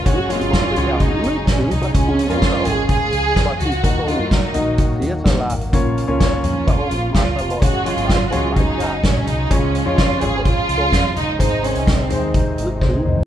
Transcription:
Already playing: analog synth pad C#3
0.05 fingered electric bass F#1, analog synth pad F#3 G#3 G#4, grand piano G#3 C#4 F#4 C#5, violin section F#4, kick, closed hi-hat
0.29 grand piano F#3 G#3 C#4 C#5, violin section F4, closed hi-hat
0.41 fingered electric bass G#1, closed hi-hat
0.53 kick, snare, closed hi-hat
0.76 fingered electric bass C#2, grand piano G#3 C#4 F#4 C#5, closed hi-hat, floor tom
1.00 violin section D#4, kick, closed hi-hat
1.24 fingered electric bass F#1, closed hi-hat
1.47 fingered electric bass A#1, violin section C#4, kick, snare, closed hi-hat
1.70 fingered electric bass C2, violin section D#4, closed hi-hat, floor tom
1.82 closed hi-hat
1.94 fingered electric bass C#2, grand piano C#3 G#3 C#4 F4 C#5, analog synth pad F3 F4, violin section C#4, kick, closed hi-hat
2.19 closed hi-hat
2.29 fingered electric bass F2, grand piano G#3 C#4 F4 A#4, violin section F4, closed hi-hat
2.41 grand piano G#3 C#4 F4 C#5, kick, snare, closed hi-hat
2.65 fingered electric bass G#1, violin section G#4, closed hi-hat, floor tom
2.89 violin section G#4, kick, closed hi-hat
3.12 fingered electric bass C#2, closed hi-hat
3.36 fingered electric bass F2, kick, snare, closed hi-hat
3.60 fingered electric bass C#2, violin section F#4, closed hi-hat, floor tom
3.72 closed hi-hat
3.83 fingered electric bass D#2, grand piano D#3 A#3 D#4 F#4 D#5, analog synth pad D#3 F#3 A#3 F#4, kick, closed hi-hat
4.07 grand piano A#3 D#4 F#4 D#5, violin section F4, closed hi-hat
4.19 fingered electric bass F#2
4.31 violin section D#4, kick, snare, closed hi-hat
4.54 fingered electric bass A#1, grand piano A#3 D#4 F#4 D#5, closed hi-hat, floor tom
4.78 kick, closed hi-hat
5.02 fingered electric bass D#2, closed hi-hat
5.26 fingered electric bass F#2, kick, snare, closed hi-hat
5.48 fingered electric bass G#1, closed hi-hat, floor tom
5.61 closed hi-hat
5.73 fingered electric bass A#1, grand piano A#2 A#3 C#4 F4 C#5, analog synth pad C#3 F3 F4, kick, closed hi-hat
5.98 closed hi-hat
6.08 fingered electric bass C#2, grand piano A#3 C#4 F4 C#5
6.20 grand piano A#3 C#4 F4 C#5, kick, snare, closed hi-hat
6.43 fingered electric bass F2, violin section C#4, closed hi-hat, floor tom
6.68 violin section F4, kick, closed hi-hat
6.91 fingered electric bass A#1, closed hi-hat
7.15 fingered electric bass C#2, violin section F4, kick, snare, closed hi-hat
7.38 fingered electric bass F1, closed hi-hat
7.50 closed hi-hat
7.61 fingered electric bass F#1, analog synth pad F#3 G#3 G#4, grand piano G#3 C#4 F#4 C#5, violin section F#4, kick, closed hi-hat
7.85 grand piano F#3 G#3 C#4 C#5, violin section F4, closed hi-hat
7.97 fingered electric bass G#1, closed hi-hat
8.09 kick, snare, closed hi-hat
8.27 violin section F#4
8.32 fingered electric bass C#2, grand piano G#3 C#4 F#4 C#5, violin section F4, closed hi-hat, floor tom
8.56 violin section D#4, kick, closed hi-hat
8.80 fingered electric bass F#1, closed hi-hat
9.03 fingered electric bass A#1, violin section C#4, kick, snare, closed hi-hat
9.27 fingered electric bass C2, violin section D#4, closed hi-hat, floor tom
9.50 fingered electric bass C#2, grand piano C#3 G#3 C#4 F4 C#5, analog synth pad F3 F4, violin section C#4, kick, closed hi-hat
9.75 closed hi-hat
9.86 fingered electric bass F2, grand piano G#3 C#4 F4 C#5, violin section F4
9.98 grand piano G#3 C#4 F4 C#5, kick, snare, closed hi-hat
10.21 fingered electric bass G#1, violin section G#4, closed hi-hat, floor tom
10.45 violin section F4, kick, closed hi-hat
10.69 fingered electric bass C#2, closed hi-hat
10.92 fingered electric bass F2, kick, snare, closed hi-hat
11.16 fingered electric bass F#1, violin section D#4, closed hi-hat, floor tom
11.39 fingered electric bass G#1, grand piano G#2 G#3 C4 D#4 C5, analog synth pad C3 D#3 D#4, violin section D#4, kick, closed hi-hat
11.63 grand piano G#3 C4 D#4 C5, violin section C#4, closed hi-hat
11.75 fingered electric bass C2, closed hi-hat
11.87 violin section C4, kick, snare, closed hi-hat
12.10 fingered electric bass D#2, grand piano G#3 C4 D#4 C5, closed hi-hat, floor tom
12.34 kick, closed hi-hat
12.58 fingered electric bass G#1, closed hi-hat
12.81 fingered electric bass C2, grand piano G#4 C5, kick, snare
12.93 high tom
13.05 fingered electric bass C2, grand piano C5 D#5, mid tom
13.17 floor tom

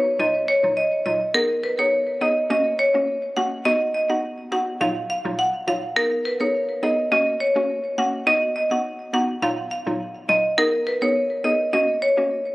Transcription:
Already playing: synth pluck B3 D#4 F#4
0.19 synth pluck A#2 F#3 D#4 F4, marimba D#5
0.48 marimba C#5
0.63 synth pluck A#2 F#3 D#4 F4
0.77 marimba D#5
1.06 synth pluck A#2 F#3 D#4 F4, marimba D#5
1.34 synth pluck B3 D#4 G#4, marimba A#4
1.64 marimba B4
1.79 synth pluck B3 D#4 G#4, marimba C#5
2.21 synth pluck B3 D#4 G#4, marimba D#5
2.50 synth pluck A#3 C#4 F#4, marimba D#5
2.79 marimba C#5
2.94 synth pluck A#3 C#4 F#4
3.37 synth pluck A#3 C#4 F#4, marimba F#5
3.65 synth pluck B3 D#4 F#4, marimba D#5
3.94 marimba D#5
4.09 synth pluck B3 D#4 F#4, marimba F#5
4.52 synth pluck B3 D#4 F#4, marimba F#5
4.81 synth pluck A#2 F#3 D#4 F4, marimba F5
5.10 marimba F5
5.25 synth pluck A#2 F#3 D#4 F4
5.39 marimba F#5
5.67 synth pluck A#2 F#3 D#4 F4, marimba F5
5.96 synth pluck B3 D#4 G#4, marimba A#4
6.25 marimba B4
6.40 synth pluck B3 D#4 G#4, marimba C#5
6.83 synth pluck B3 D#4 G#4, marimba D#5
7.12 synth pluck A#3 C#4 F#4, marimba D#5
7.40 marimba C#5
7.56 synth pluck A#3 C#4 F#4
7.98 synth pluck A#3 C#4 F#4, marimba F#5
8.27 synth pluck B3 D#4 F#4, marimba D#5
8.56 marimba D#5
8.71 synth pluck B3 D#4 F#4, marimba F#5
9.13 synth pluck B3 D#4 F#4, marimba F#5
9.42 synth pluck A#2 F#3 D#4 F4, marimba F5
9.71 marimba F5
9.86 synth pluck A#2 F#3 D#4 F4
10.29 synth pluck A#2 F#3 D#4 F4, marimba D#5
10.58 synth pluck B3 D#4 G#4, marimba A#4
10.87 marimba B4
11.02 synth pluck B3 D#4 G#4, marimba C#5
11.44 synth pluck B3 D#4 G#4, marimba D#5
11.73 synth pluck A#3 C#4 F#4, marimba D#5
12.02 marimba C#5
12.17 synth pluck A#3 C#4 F#4

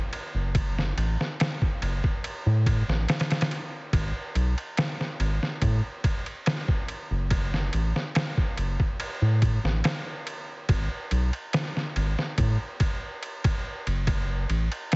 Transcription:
0.13 ride
0.35 analog synth bass F#1
0.55 kick, ride
0.79 snare
0.97 analog synth bass A1, ride
1.21 snare
1.40 snare, ride
1.62 kick
1.82 analog synth bass F#1, ride
2.04 kick
2.24 ride
2.46 analog synth bass A2
2.66 kick, ride
2.88 analog synth bass A1, snare
3.08 snare, ride
3.20 snare, ride
3.30 snare, ride
3.41 snare, ride
3.51 ride
3.93 analog synth bass G#1, kick, ride
4.35 analog synth bass B1, ride
4.58 ride
4.77 snare, ride
5.01 snare
5.20 analog synth bass G#1, ride
5.43 snare
5.62 analog synth bass A2, kick, ride
6.04 kick, ride
6.26 ride
6.46 snare, ride
6.68 kick
6.88 ride
7.11 analog synth bass F#1
7.30 kick, ride
7.54 snare
7.73 analog synth bass A1, ride
7.96 snare
8.15 snare, ride
8.37 kick
8.57 analog synth bass F#1, ride
8.80 kick
9.00 ride
9.22 analog synth bass A2
9.42 kick, ride
9.64 analog synth bass A1, snare
9.84 snare, ride
10.27 ride
10.69 analog synth bass G#1, kick, ride
11.11 analog synth bass B1, ride
11.33 ride
11.53 snare, ride
11.77 snare
11.96 analog synth bass G#1, ride
12.19 snare
12.38 analog synth bass A2, kick, ride
12.80 kick, ride
13.23 ride
13.44 kick, ride
13.87 analog synth bass F#1, ride
14.07 kick, ride
14.49 analog synth bass A1, ride
14.72 ride
14.92 ride

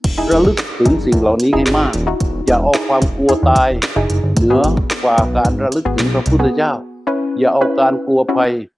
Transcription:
0.04 analog synth bass E1, kick, closed hi-hat, crash
0.17 synth pluck D#4 E4 G#4
0.31 analog synth bass E1, closed hi-hat
0.45 kick
0.58 snare, clap, closed hi-hat
0.85 analog synth bass F#1, synth pluck D#4 E4 G#4, kick, closed hi-hat
1.12 analog synth bass E2, kick, closed hi-hat
1.40 closed hi-hat
1.53 analog synth bass E1, synth pluck D#4 E4 G#4
1.66 analog synth bass G#1, snare, clap, closed hi-hat
1.93 analog synth bass D#1, closed hi-hat
2.07 synth pluck D#4 E4 F#4
2.20 analog synth bass E1, kick, closed hi-hat
2.48 analog synth bass E1, closed hi-hat
2.74 synth pluck D#4 E4 G#4, snare, clap, closed hi-hat
3.02 analog synth bass E1, kick, closed hi-hat
3.28 analog synth bass E2, synth pluck D#4 E4 G#4, closed hi-hat
3.42 analog synth bass E2
3.55 kick, closed hi-hat
3.69 analog synth bass E1
3.83 snare, clap, closed hi-hat
3.96 analog synth bass F#1, synth pluck D#4 E4 G#4
4.10 analog synth bass F#1, closed hi-hat
4.23 analog synth bass G1
4.37 analog synth bass G#1, kick, closed hi-hat
4.50 synth pluck B3 F#4 G#4
4.64 analog synth bass G#1, closed hi-hat
4.77 kick
4.91 snare, clap, closed hi-hat
5.18 analog synth bass B1, synth pluck B3 F#4 B4, kick, closed hi-hat
5.45 analog synth bass G#2, kick, closed hi-hat
5.72 closed hi-hat
5.85 analog synth bass G#1, synth pluck B3 F#4 G#4
5.99 analog synth bass B1, snare, clap, closed hi-hat
6.26 analog synth bass C2, closed hi-hat
6.39 synth pluck B3 F#4 G#4
7.07 synth pluck C#4 E4 B4
7.61 synth pluck C#4 E4 B4
8.28 synth pluck C#4 E4 F#4

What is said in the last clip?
ระลึกถึงสิ่งเหล่านี้ให้มากอย่าเอาความกลัวตายเหนือกว่าการระลึกถึงพระพุทธเจ้าอย่าเอาการกลัวภัย